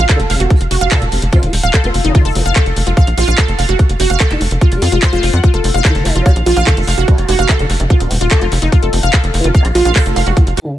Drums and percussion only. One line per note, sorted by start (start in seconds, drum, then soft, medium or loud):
0.09 kick loud
0.09 clap loud
0.09 closed hi-hat medium
0.20 closed hi-hat medium
0.30 open hi-hat loud
0.40 closed hi-hat medium
0.50 kick loud
0.50 closed hi-hat medium
0.61 closed hi-hat medium
0.71 open hi-hat loud
0.81 closed hi-hat medium
0.91 kick loud
0.91 clap loud
0.91 closed hi-hat medium
1.02 closed hi-hat medium
1.12 open hi-hat medium
1.22 closed hi-hat medium
1.33 kick loud
1.33 closed hi-hat medium
1.43 closed hi-hat medium
1.53 open hi-hat loud
1.63 closed hi-hat medium
1.74 kick loud
1.74 clap loud
1.74 closed hi-hat medium
1.84 closed hi-hat medium
1.94 open hi-hat loud
2.05 closed hi-hat medium
2.15 kick loud
2.15 closed hi-hat medium
2.25 closed hi-hat medium
2.35 open hi-hat loud
2.46 closed hi-hat medium
2.56 kick loud
2.56 clap loud
2.56 closed hi-hat medium
2.66 closed hi-hat medium
2.76 open hi-hat loud
2.87 closed hi-hat medium
2.97 kick loud
2.97 closed hi-hat medium
3.07 closed hi-hat medium
3.18 open hi-hat loud
3.28 closed hi-hat medium
3.38 kick loud
3.38 clap loud
3.38 closed hi-hat medium
3.48 closed hi-hat medium
3.59 open hi-hat loud
3.69 closed hi-hat medium
3.79 kick loud
3.79 closed hi-hat medium
3.89 closed hi-hat medium
4.00 open hi-hat loud
4.10 closed hi-hat medium
4.20 kick loud
4.20 clap loud
4.20 closed hi-hat medium
4.31 clap soft
4.31 closed hi-hat medium
4.41 open hi-hat medium
4.51 closed hi-hat medium
4.61 kick loud
4.61 closed hi-hat medium
4.72 closed hi-hat medium
4.82 open hi-hat loud
4.92 closed hi-hat medium
5.02 kick loud
5.02 clap loud
5.02 closed hi-hat medium
5.13 closed hi-hat medium
5.23 open hi-hat loud
5.33 closed hi-hat medium
5.44 kick loud
5.44 closed hi-hat medium
5.54 closed hi-hat medium
5.64 open hi-hat loud
5.74 closed hi-hat medium
5.85 kick loud
5.85 clap loud
5.85 closed hi-hat medium
5.95 closed hi-hat medium
6.05 open hi-hat medium
6.16 closed hi-hat medium
6.26 kick loud
6.26 closed hi-hat medium
6.36 closed hi-hat medium
6.46 open hi-hat loud
6.57 closed hi-hat medium
6.67 kick loud
6.67 clap loud
6.67 closed hi-hat medium
6.77 closed hi-hat medium
6.87 open hi-hat medium
6.98 closed hi-hat medium
7.08 kick loud
7.08 closed hi-hat medium
7.18 closed hi-hat medium
7.29 open hi-hat loud
7.39 closed hi-hat medium
7.49 kick loud
7.49 clap loud
7.49 closed hi-hat medium
7.59 closed hi-hat medium
7.70 open hi-hat medium
7.80 closed hi-hat medium
7.90 kick loud
7.90 closed hi-hat medium
8.00 closed hi-hat medium
8.11 open hi-hat loud
8.21 closed hi-hat medium
8.31 kick loud
8.31 clap loud
8.31 closed hi-hat medium
8.42 closed hi-hat medium
8.52 open hi-hat medium
8.62 closed hi-hat medium
8.72 kick loud
8.72 closed hi-hat medium
8.83 closed hi-hat medium
8.93 open hi-hat loud
9.03 closed hi-hat medium
9.13 kick loud
9.13 clap loud
9.13 closed hi-hat medium
9.24 closed hi-hat medium
9.34 open hi-hat medium
9.44 closed hi-hat medium
9.55 kick loud
9.55 closed hi-hat medium
9.65 closed hi-hat medium
9.75 open hi-hat medium
9.85 closed hi-hat medium
9.96 kick loud
9.96 clap loud
9.96 closed hi-hat medium
10.06 closed hi-hat medium
10.16 open hi-hat medium
10.26 closed hi-hat medium
10.37 kick loud
10.37 closed hi-hat medium
10.47 closed hi-hat medium